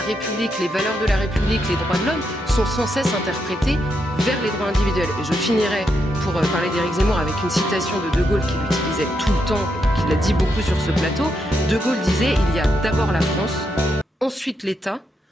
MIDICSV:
0, 0, Header, 1, 6, 480
1, 0, Start_track
1, 0, Tempo, 564440
1, 1157, Time_signature, 4, 2, 24, 8
1, 11918, End_track
2, 0, Start_track
2, 0, Title_t, "Glockenspiel"
2, 0, Program_c, 0, 9
2, 192, Note_on_c, 0, 91, 59
2, 665, Note_off_c, 0, 91, 0
2, 675, Note_on_c, 0, 91, 60
2, 1157, Note_off_c, 0, 91, 0
2, 1162, Note_on_c, 0, 90, 62
2, 1400, Note_off_c, 0, 90, 0
2, 1400, Note_on_c, 0, 86, 54
2, 1633, Note_on_c, 0, 88, 60
2, 1640, Note_off_c, 0, 86, 0
2, 2108, Note_on_c, 0, 86, 62
2, 2117, Note_off_c, 0, 88, 0
2, 2595, Note_off_c, 0, 86, 0
2, 3076, Note_on_c, 0, 90, 67
2, 3315, Note_on_c, 0, 88, 51
2, 3320, Note_off_c, 0, 90, 0
2, 3800, Note_off_c, 0, 88, 0
2, 4037, Note_on_c, 0, 86, 64
2, 4514, Note_on_c, 0, 93, 60
2, 4521, Note_off_c, 0, 86, 0
2, 4993, Note_on_c, 0, 89, 79
2, 5000, Note_off_c, 0, 93, 0
2, 5234, Note_on_c, 0, 86, 61
2, 5239, Note_off_c, 0, 89, 0
2, 5479, Note_on_c, 0, 88, 72
2, 5480, Note_off_c, 0, 86, 0
2, 5955, Note_on_c, 0, 86, 68
2, 5962, Note_off_c, 0, 88, 0
2, 6440, Note_off_c, 0, 86, 0
2, 6916, Note_on_c, 0, 90, 79
2, 7158, Note_on_c, 0, 88, 64
2, 7160, Note_off_c, 0, 90, 0
2, 7641, Note_off_c, 0, 88, 0
2, 7877, Note_on_c, 0, 84, 72
2, 8360, Note_off_c, 0, 84, 0
2, 8362, Note_on_c, 0, 91, 61
2, 8842, Note_off_c, 0, 91, 0
2, 8842, Note_on_c, 0, 95, 71
2, 9320, Note_on_c, 0, 93, 63
2, 9321, Note_off_c, 0, 95, 0
2, 9800, Note_off_c, 0, 93, 0
2, 10029, Note_on_c, 0, 90, 62
2, 10510, Note_on_c, 0, 88, 64
2, 10514, Note_off_c, 0, 90, 0
2, 10749, Note_on_c, 0, 90, 75
2, 10755, Note_off_c, 0, 88, 0
2, 10991, Note_on_c, 0, 93, 61
2, 10994, Note_off_c, 0, 90, 0
2, 11474, Note_off_c, 0, 93, 0
2, 11707, Note_on_c, 0, 90, 71
2, 11918, Note_off_c, 0, 90, 0
2, 11918, End_track
3, 0, Start_track
3, 0, Title_t, "Analog synth pad"
3, 0, Program_c, 1, 89
3, 0, Note_on_c, 1, 72, 70
3, 0, Note_on_c, 1, 74, 70
3, 0, Note_on_c, 1, 79, 66
3, 0, Note_on_c, 1, 86, 69
3, 1117, Note_off_c, 1, 86, 0
3, 1131, Note_off_c, 1, 74, 0
3, 1132, Note_off_c, 1, 72, 0
3, 1140, Note_off_c, 1, 79, 0
3, 1160, Note_on_c, 1, 86, 85
3, 1163, Note_on_c, 1, 71, 72
3, 1163, Note_on_c, 1, 78, 65
3, 1168, Note_on_c, 1, 81, 72
3, 3065, Note_off_c, 1, 86, 0
3, 3090, Note_on_c, 1, 88, 88
3, 4974, Note_off_c, 1, 71, 0
3, 4974, Note_off_c, 1, 78, 0
3, 4977, Note_off_c, 1, 81, 0
3, 4990, Note_off_c, 1, 88, 0
3, 4993, Note_on_c, 1, 79, 75
3, 4996, Note_on_c, 1, 77, 67
3, 4997, Note_on_c, 1, 86, 83
3, 5002, Note_on_c, 1, 71, 73
3, 6901, Note_off_c, 1, 77, 0
3, 6902, Note_off_c, 1, 86, 0
3, 6904, Note_off_c, 1, 71, 0
3, 6908, Note_on_c, 1, 84, 80
3, 6911, Note_on_c, 1, 76, 74
3, 6917, Note_on_c, 1, 59, 70
3, 8802, Note_off_c, 1, 79, 0
3, 8815, Note_off_c, 1, 84, 0
3, 8816, Note_off_c, 1, 76, 0
3, 8819, Note_off_c, 1, 59, 0
3, 8840, Note_on_c, 1, 69, 69
3, 8845, Note_on_c, 1, 62, 79
3, 8853, Note_on_c, 1, 78, 68
3, 8854, Note_on_c, 1, 81, 83
3, 11918, Note_off_c, 1, 62, 0
3, 11918, Note_off_c, 1, 69, 0
3, 11918, Note_off_c, 1, 78, 0
3, 11918, Note_off_c, 1, 81, 0
3, 11918, End_track
4, 0, Start_track
4, 0, Title_t, "Clean electric guitar"
4, 0, Program_c, 2, 27
4, 0, Note_on_c, 2, 48, 56
4, 0, Note_on_c, 2, 60, 50
4, 0, Note_on_c, 2, 62, 61
4, 0, Note_on_c, 2, 67, 56
4, 184, Note_off_c, 2, 62, 0
4, 194, Note_on_c, 2, 62, 48
4, 426, Note_off_c, 2, 60, 0
4, 436, Note_on_c, 2, 60, 54
4, 438, Note_off_c, 2, 48, 0
4, 668, Note_off_c, 2, 67, 0
4, 678, Note_on_c, 2, 67, 59
4, 913, Note_off_c, 2, 62, 0
4, 923, Note_on_c, 2, 62, 51
4, 1158, Note_off_c, 2, 60, 0
4, 1158, Note_off_c, 2, 67, 0
4, 1160, Note_off_c, 2, 62, 0
4, 1163, Note_on_c, 2, 50, 49
4, 1396, Note_on_c, 2, 59, 47
4, 1646, Note_on_c, 2, 69, 59
4, 1877, Note_on_c, 2, 66, 51
4, 2118, Note_off_c, 2, 59, 0
4, 2121, Note_on_c, 2, 59, 52
4, 2362, Note_off_c, 2, 66, 0
4, 2372, Note_on_c, 2, 66, 53
4, 2595, Note_off_c, 2, 69, 0
4, 2605, Note_on_c, 2, 69, 62
4, 2831, Note_off_c, 2, 66, 0
4, 2841, Note_on_c, 2, 66, 54
4, 3082, Note_off_c, 2, 50, 0
4, 3085, Note_on_c, 2, 50, 50
4, 3323, Note_off_c, 2, 59, 0
4, 3327, Note_on_c, 2, 59, 49
4, 3558, Note_off_c, 2, 69, 0
4, 3568, Note_on_c, 2, 69, 60
4, 3798, Note_off_c, 2, 66, 0
4, 3809, Note_on_c, 2, 66, 53
4, 4040, Note_off_c, 2, 59, 0
4, 4043, Note_on_c, 2, 59, 52
4, 4276, Note_off_c, 2, 66, 0
4, 4286, Note_off_c, 2, 50, 0
4, 4287, Note_on_c, 2, 66, 58
4, 4515, Note_off_c, 2, 69, 0
4, 4525, Note_on_c, 2, 69, 58
4, 4760, Note_off_c, 2, 66, 0
4, 4770, Note_on_c, 2, 66, 53
4, 5005, Note_off_c, 2, 69, 0
4, 5005, Note_on_c, 2, 50, 60
4, 5008, Note_off_c, 2, 66, 0
4, 5249, Note_on_c, 2, 55, 56
4, 5483, Note_on_c, 2, 65, 69
4, 5508, Note_off_c, 2, 59, 0
4, 5729, Note_on_c, 2, 59, 59
4, 5957, Note_off_c, 2, 55, 0
4, 5967, Note_on_c, 2, 55, 59
4, 6198, Note_off_c, 2, 59, 0
4, 6205, Note_off_c, 2, 50, 0
4, 6209, Note_on_c, 2, 59, 58
4, 6428, Note_off_c, 2, 65, 0
4, 6438, Note_on_c, 2, 65, 60
4, 6663, Note_off_c, 2, 59, 0
4, 6674, Note_on_c, 2, 59, 55
4, 6910, Note_on_c, 2, 48, 58
4, 6919, Note_off_c, 2, 59, 0
4, 6921, Note_off_c, 2, 65, 0
4, 6926, Note_off_c, 2, 55, 0
4, 7161, Note_on_c, 2, 55, 61
4, 7400, Note_on_c, 2, 64, 67
4, 7642, Note_on_c, 2, 59, 57
4, 7875, Note_off_c, 2, 55, 0
4, 7885, Note_on_c, 2, 55, 63
4, 8105, Note_off_c, 2, 59, 0
4, 8115, Note_on_c, 2, 59, 57
4, 8116, Note_off_c, 2, 48, 0
4, 8346, Note_off_c, 2, 64, 0
4, 8356, Note_on_c, 2, 64, 65
4, 8594, Note_off_c, 2, 59, 0
4, 8604, Note_on_c, 2, 59, 59
4, 8839, Note_off_c, 2, 64, 0
4, 8843, Note_off_c, 2, 55, 0
4, 8843, Note_off_c, 2, 59, 0
4, 8847, Note_on_c, 2, 50, 56
4, 9082, Note_on_c, 2, 54, 58
4, 9322, Note_on_c, 2, 57, 56
4, 9556, Note_on_c, 2, 62, 61
4, 9785, Note_off_c, 2, 57, 0
4, 9795, Note_on_c, 2, 57, 59
4, 10022, Note_off_c, 2, 54, 0
4, 10032, Note_on_c, 2, 54, 59
4, 10043, Note_off_c, 2, 50, 0
4, 10262, Note_off_c, 2, 62, 0
4, 10265, Note_on_c, 2, 62, 62
4, 10492, Note_off_c, 2, 57, 0
4, 10502, Note_on_c, 2, 57, 52
4, 10740, Note_on_c, 2, 50, 52
4, 10962, Note_off_c, 2, 54, 0
4, 10973, Note_on_c, 2, 54, 54
4, 11208, Note_off_c, 2, 57, 0
4, 11218, Note_on_c, 2, 57, 57
4, 11460, Note_off_c, 2, 62, 0
4, 11463, Note_on_c, 2, 62, 59
4, 11685, Note_off_c, 2, 57, 0
4, 11696, Note_on_c, 2, 57, 55
4, 11918, Note_off_c, 2, 50, 0
4, 11918, Note_off_c, 2, 54, 0
4, 11918, Note_off_c, 2, 57, 0
4, 11918, Note_off_c, 2, 62, 0
4, 11918, End_track
5, 0, Start_track
5, 0, Title_t, "Picked electric bass"
5, 0, Program_c, 3, 34
5, 0, Note_on_c, 3, 36, 56
5, 1122, Note_off_c, 3, 36, 0
5, 1156, Note_on_c, 3, 38, 58
5, 3048, Note_off_c, 3, 38, 0
5, 3079, Note_on_c, 3, 38, 59
5, 4969, Note_off_c, 3, 38, 0
5, 4996, Note_on_c, 3, 38, 63
5, 6886, Note_off_c, 3, 38, 0
5, 6917, Note_on_c, 3, 36, 65
5, 8804, Note_off_c, 3, 36, 0
5, 8842, Note_on_c, 3, 38, 64
5, 8934, Note_off_c, 3, 38, 0
5, 9080, Note_on_c, 3, 38, 76
5, 9629, Note_off_c, 3, 38, 0
5, 9792, Note_on_c, 3, 38, 82
5, 9978, Note_off_c, 3, 38, 0
5, 10267, Note_on_c, 3, 38, 68
5, 10637, Note_off_c, 3, 38, 0
5, 10753, Note_on_c, 3, 38, 77
5, 10847, Note_off_c, 3, 38, 0
5, 10991, Note_on_c, 3, 38, 74
5, 11542, Note_off_c, 3, 38, 0
5, 11714, Note_on_c, 3, 38, 79
5, 11898, Note_off_c, 3, 38, 0
5, 11918, End_track
6, 0, Start_track
6, 0, Title_t, "Drums"
6, 189, Note_on_c, 9, 42, 64
6, 274, Note_off_c, 9, 42, 0
6, 431, Note_on_c, 9, 42, 45
6, 516, Note_off_c, 9, 42, 0
6, 669, Note_on_c, 9, 37, 77
6, 669, Note_on_c, 9, 42, 59
6, 754, Note_off_c, 9, 37, 0
6, 754, Note_off_c, 9, 42, 0
6, 912, Note_on_c, 9, 42, 49
6, 916, Note_on_c, 9, 36, 66
6, 997, Note_off_c, 9, 42, 0
6, 1001, Note_off_c, 9, 36, 0
6, 1158, Note_on_c, 9, 36, 80
6, 1161, Note_on_c, 9, 49, 68
6, 1243, Note_off_c, 9, 36, 0
6, 1246, Note_off_c, 9, 49, 0
6, 1396, Note_on_c, 9, 42, 47
6, 1481, Note_off_c, 9, 42, 0
6, 1643, Note_on_c, 9, 38, 84
6, 1643, Note_on_c, 9, 42, 63
6, 1728, Note_off_c, 9, 38, 0
6, 1728, Note_off_c, 9, 42, 0
6, 1882, Note_on_c, 9, 42, 47
6, 1967, Note_off_c, 9, 42, 0
6, 2121, Note_on_c, 9, 36, 69
6, 2121, Note_on_c, 9, 42, 70
6, 2206, Note_off_c, 9, 36, 0
6, 2206, Note_off_c, 9, 42, 0
6, 2363, Note_on_c, 9, 42, 45
6, 2448, Note_off_c, 9, 42, 0
6, 2594, Note_on_c, 9, 38, 77
6, 2594, Note_on_c, 9, 42, 61
6, 2679, Note_off_c, 9, 38, 0
6, 2679, Note_off_c, 9, 42, 0
6, 2839, Note_on_c, 9, 42, 53
6, 2924, Note_off_c, 9, 42, 0
6, 3080, Note_on_c, 9, 42, 54
6, 3081, Note_on_c, 9, 36, 76
6, 3165, Note_off_c, 9, 42, 0
6, 3166, Note_off_c, 9, 36, 0
6, 3321, Note_on_c, 9, 42, 47
6, 3406, Note_off_c, 9, 42, 0
6, 3562, Note_on_c, 9, 38, 91
6, 3562, Note_on_c, 9, 42, 65
6, 3647, Note_off_c, 9, 38, 0
6, 3647, Note_off_c, 9, 42, 0
6, 3799, Note_on_c, 9, 42, 42
6, 3884, Note_off_c, 9, 42, 0
6, 4033, Note_on_c, 9, 42, 72
6, 4039, Note_on_c, 9, 36, 73
6, 4118, Note_off_c, 9, 42, 0
6, 4124, Note_off_c, 9, 36, 0
6, 4281, Note_on_c, 9, 42, 46
6, 4366, Note_off_c, 9, 42, 0
6, 4522, Note_on_c, 9, 38, 83
6, 4522, Note_on_c, 9, 42, 63
6, 4607, Note_off_c, 9, 38, 0
6, 4607, Note_off_c, 9, 42, 0
6, 4759, Note_on_c, 9, 42, 53
6, 4844, Note_off_c, 9, 42, 0
6, 4992, Note_on_c, 9, 42, 61
6, 4997, Note_on_c, 9, 36, 77
6, 5077, Note_off_c, 9, 42, 0
6, 5082, Note_off_c, 9, 36, 0
6, 5228, Note_on_c, 9, 42, 45
6, 5313, Note_off_c, 9, 42, 0
6, 5466, Note_on_c, 9, 38, 97
6, 5466, Note_on_c, 9, 42, 62
6, 5551, Note_off_c, 9, 38, 0
6, 5551, Note_off_c, 9, 42, 0
6, 5713, Note_on_c, 9, 42, 42
6, 5798, Note_off_c, 9, 42, 0
6, 5949, Note_on_c, 9, 42, 73
6, 5955, Note_on_c, 9, 36, 75
6, 6034, Note_off_c, 9, 42, 0
6, 6040, Note_off_c, 9, 36, 0
6, 6190, Note_on_c, 9, 42, 48
6, 6275, Note_off_c, 9, 42, 0
6, 6432, Note_on_c, 9, 38, 89
6, 6432, Note_on_c, 9, 42, 71
6, 6517, Note_off_c, 9, 38, 0
6, 6517, Note_off_c, 9, 42, 0
6, 6680, Note_on_c, 9, 42, 57
6, 6765, Note_off_c, 9, 42, 0
6, 6917, Note_on_c, 9, 42, 63
6, 6918, Note_on_c, 9, 36, 78
6, 7002, Note_off_c, 9, 42, 0
6, 7003, Note_off_c, 9, 36, 0
6, 7161, Note_on_c, 9, 42, 55
6, 7246, Note_off_c, 9, 42, 0
6, 7403, Note_on_c, 9, 38, 84
6, 7403, Note_on_c, 9, 42, 69
6, 7488, Note_off_c, 9, 38, 0
6, 7488, Note_off_c, 9, 42, 0
6, 7642, Note_on_c, 9, 42, 48
6, 7727, Note_off_c, 9, 42, 0
6, 7883, Note_on_c, 9, 36, 81
6, 7884, Note_on_c, 9, 42, 73
6, 7968, Note_off_c, 9, 36, 0
6, 7969, Note_off_c, 9, 42, 0
6, 8123, Note_on_c, 9, 42, 48
6, 8208, Note_off_c, 9, 42, 0
6, 8363, Note_on_c, 9, 36, 52
6, 8448, Note_off_c, 9, 36, 0
6, 8484, Note_on_c, 9, 47, 49
6, 8569, Note_off_c, 9, 47, 0
6, 8598, Note_on_c, 9, 45, 73
6, 8683, Note_off_c, 9, 45, 0
6, 8725, Note_on_c, 9, 43, 73
6, 8810, Note_off_c, 9, 43, 0
6, 8842, Note_on_c, 9, 36, 79
6, 8842, Note_on_c, 9, 49, 77
6, 8927, Note_off_c, 9, 36, 0
6, 8927, Note_off_c, 9, 49, 0
6, 9086, Note_on_c, 9, 42, 48
6, 9171, Note_off_c, 9, 42, 0
6, 9323, Note_on_c, 9, 38, 95
6, 9323, Note_on_c, 9, 42, 65
6, 9408, Note_off_c, 9, 38, 0
6, 9408, Note_off_c, 9, 42, 0
6, 9560, Note_on_c, 9, 42, 45
6, 9645, Note_off_c, 9, 42, 0
6, 9795, Note_on_c, 9, 42, 75
6, 9880, Note_off_c, 9, 42, 0
6, 10037, Note_on_c, 9, 42, 49
6, 10122, Note_off_c, 9, 42, 0
6, 10272, Note_on_c, 9, 38, 94
6, 10272, Note_on_c, 9, 42, 73
6, 10357, Note_off_c, 9, 38, 0
6, 10357, Note_off_c, 9, 42, 0
6, 10507, Note_on_c, 9, 42, 56
6, 10514, Note_on_c, 9, 36, 80
6, 10592, Note_off_c, 9, 42, 0
6, 10599, Note_off_c, 9, 36, 0
6, 10749, Note_on_c, 9, 42, 61
6, 10752, Note_on_c, 9, 36, 74
6, 10834, Note_off_c, 9, 42, 0
6, 10837, Note_off_c, 9, 36, 0
6, 10989, Note_on_c, 9, 42, 50
6, 11074, Note_off_c, 9, 42, 0
6, 11229, Note_on_c, 9, 38, 98
6, 11229, Note_on_c, 9, 42, 71
6, 11314, Note_off_c, 9, 38, 0
6, 11314, Note_off_c, 9, 42, 0
6, 11473, Note_on_c, 9, 42, 46
6, 11558, Note_off_c, 9, 42, 0
6, 11717, Note_on_c, 9, 42, 73
6, 11802, Note_off_c, 9, 42, 0
6, 11918, End_track
0, 0, End_of_file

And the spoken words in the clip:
République, les valeurs de la République, les droits de l'homme sont sans cesse interprétés vers les droits individuels. Et je finirai pour euh, parler d'Éric Zemmour avec une citation de De Gaulle qu'il utilisait tout le temps et qu'il a dit beaucoup sur ce plateau. De Gaulle disait il y a d'abord la France, ensuite l'État,